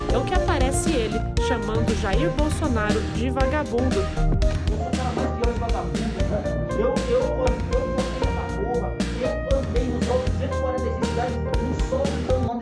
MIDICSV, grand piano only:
0, 0, Header, 1, 2, 480
1, 0, Start_track
1, 0, Key_signature, -2, "major"
1, 0, Tempo, 508475
1, 1294, Time_signature, 4, 2, 24, 8
1, 11783, End_track
2, 0, Start_track
2, 0, Title_t, "Grand piano"
2, 0, Program_c, 0, 0
2, 83, Note_on_c, 0, 67, 87
2, 311, Note_off_c, 0, 67, 0
2, 320, Note_on_c, 0, 65, 82
2, 1010, Note_off_c, 0, 65, 0
2, 4880, Note_on_c, 0, 67, 76
2, 5110, Note_off_c, 0, 67, 0
2, 5118, Note_on_c, 0, 70, 89
2, 5809, Note_off_c, 0, 70, 0
2, 5837, Note_on_c, 0, 74, 91
2, 5893, Note_off_c, 0, 74, 0
2, 6079, Note_on_c, 0, 74, 97
2, 6317, Note_on_c, 0, 72, 91
2, 6334, Note_off_c, 0, 74, 0
2, 6798, Note_on_c, 0, 70, 84
2, 6820, Note_off_c, 0, 72, 0
2, 7023, Note_off_c, 0, 70, 0
2, 7037, Note_on_c, 0, 70, 98
2, 7093, Note_off_c, 0, 70, 0
2, 7277, Note_on_c, 0, 72, 98
2, 7758, Note_on_c, 0, 70, 109
2, 7780, Note_off_c, 0, 72, 0
2, 8688, Note_off_c, 0, 70, 0
2, 8720, Note_on_c, 0, 75, 113
2, 9889, Note_off_c, 0, 75, 0
2, 9922, Note_on_c, 0, 72, 102
2, 10402, Note_on_c, 0, 70, 88
2, 10423, Note_off_c, 0, 72, 0
2, 10813, Note_on_c, 0, 72, 73
2, 10835, Note_off_c, 0, 70, 0
2, 10882, Note_on_c, 0, 70, 90
2, 10887, Note_off_c, 0, 72, 0
2, 11600, Note_on_c, 0, 67, 77
2, 11630, Note_off_c, 0, 70, 0
2, 11783, Note_off_c, 0, 67, 0
2, 11783, End_track
0, 0, End_of_file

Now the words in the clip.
é o que aparece ele chamando Jair Bolsonaro de vagabundo. Eu sou o cara mais pior de vagabundo, cara. Eu, eu, eu botei nessa porra, eu andei nos outros 246 cidades, não só gritando o nome